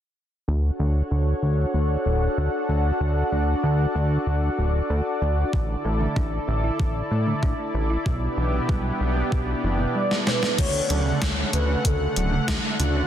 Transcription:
0.48 D2 D4 F#4 A4 C#5 F#5
0.79 D2
1.11 D2
1.42 D2
1.74 D2
2.06 D1
2.37 D2
2.69 D2
3.00 D2 D5
3.32 D2
3.63 D2
3.95 D2
4.27 D2
4.58 D1
4.90 D2
5.22 D2
5.53 A1 D3 E4 A4, kick
5.85 A1 A3
6.01 D3
6.16 A1 D4, kick
6.48 A1 D3
6.64 E4
6.79 A1 D3, kick
7.11 A2 A3
7.27 D3
7.43 A1 D4, kick
7.74 A1 D3
7.90 E4
8.06 B1 B2 B3 D4 G4, kick
8.37 B1 E3
8.53 B2
8.69 B1 G3, kick
9.00 B1 B2
9.17 B3
9.32 B1 B2, kick
9.64 F#1 E3
9.80 B2
9.95 G3 D5
10.11 snare
10.27 B2 B4, snare
10.43 B3, snare
10.58 D2 C#3 D3 A3 C#5 F#5, kick, closed hi-hat, crash
10.90 D2 F#3 D5, closed hi-hat
11.06 C#3
11.22 D2 A3 C#5, kick, snare, closed hi-hat
11.53 D2 C#3 B4, closed hi-hat
11.69 C#4
11.85 D2 C#3 A4, kick, closed hi-hat
12.16 D1 F#3, closed hi-hat
12.32 C#3
12.48 D2 A3, kick, snare, closed hi-hat
12.79 D2 C#3 F#4, closed hi-hat
12.95 C#4

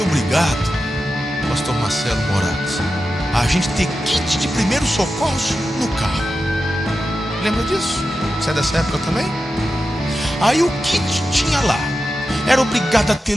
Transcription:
0.06 F#2 D3 A3 D4 F#4, snare, open hi-hat
0.47 D3 A3 D4 F#4, kick
0.52 E5
0.61 A1, kick, snare
0.73 D3 A3 D4 F#4 A5, kick, open hi-hat
0.96 C#2
1.15 D3 A3 D4 F#4
1.42 D2 D3 A3 D4 F#4 E5, snare, open hi-hat
1.83 D3 A3 D4 F#4
1.88 F#5
2.09 D2 D3 A3 D4 F#4, kick, open hi-hat
2.52 C#2 D3 A3 D4 F#4
2.67 snare
2.78 F#2 D3 A3 D4 F#4, snare, open hi-hat
3.20 D3 A3 D4 F#4, kick
3.33 A1, kick
3.46 D3 A3 D4 F#4, kick, snare
3.67 C#2, snare
3.88 D3 A3 D4 F#4, snare
4.01 snare
4.13 E2 D3 A3 D4 F#4, snare
4.34 C#2, snare
4.56 B1 D3 A3 D4 F#4, snare
4.69 A1, snare
4.81 A1 A2 E3 A3 C#4 E4, kick, open hi-hat
5.24 F#1 A2 E3 A3 C#4 E4
5.49 C#2 A2 E3 A3 C#4 E4, snare, open hi-hat
5.92 A2 E3 A3 C#4 E4 E5, kick
6.04 E2, kick
6.17 A2 E3 A3 C#4 E4 G5, kick, open hi-hat
6.40 F#1
6.60 A2 E3 A3 C#4 E4
6.86 A1 A2 E3 A3 C#4 E4 E5, snare, open hi-hat
7.28 A2 E3 A3 C#4 E4
7.33 E5
7.53 E1 E3 G#3 B3 E4, kick, open hi-hat
7.96 C#2 E3 G#3 B3 E4
8.09 snare
8.21 G#1 E3 G#3 B3 E4, snare, open hi-hat
8.63 E3 G#3 B3 E4, kick
8.76 B1, kick
8.88 E3 G#3 B3 E4, kick, open hi-hat
9.10 C#2
9.31 E3 G#3 B3 E4
9.57 A1 E3 G#3 B3 E4, snare, open hi-hat
9.98 D2 D3 A3 D4 F#4
10.25 D3 A3 D4 F#4, kick, open hi-hat
10.67 C#2 D3 A3 D4 F#4
10.81 snare
10.93 F#2 D3 A3 D4 F#4, snare, open hi-hat
11.34 D3 A3 D4 F#4, kick
11.39 E5
11.48 A1, kick, snare
11.60 D3 A3 D4 F#4 A5, kick, open hi-hat
11.83 C#2
12.02 D3 A3 D4 F#4
12.28 D2 D3 A3 D4 F#4 E5, snare, open hi-hat
12.70 D3 A3 D4 F#4
12.74 F#5
12.96 D2 D3 A3 D4 F#4, kick, open hi-hat

